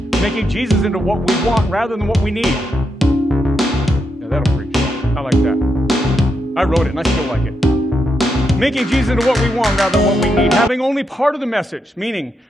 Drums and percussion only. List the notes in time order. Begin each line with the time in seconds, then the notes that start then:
0.13 snare
0.71 kick
1.28 snare
1.57 kick
2.15 kick
2.44 snare
3.01 kick
3.59 snare
3.88 kick
4.46 kick
4.74 snare
5.32 kick
5.90 snare
6.19 kick
6.76 kick
7.05 snare
7.63 kick
8.21 snare
8.49 kick
8.78 clap
8.93 clap
9.22 clap
9.36 clap
9.65 clap
9.79 clap
9.94 kick, closed hi-hat, crash
10.23 closed hi-hat
10.51 snare, closed hi-hat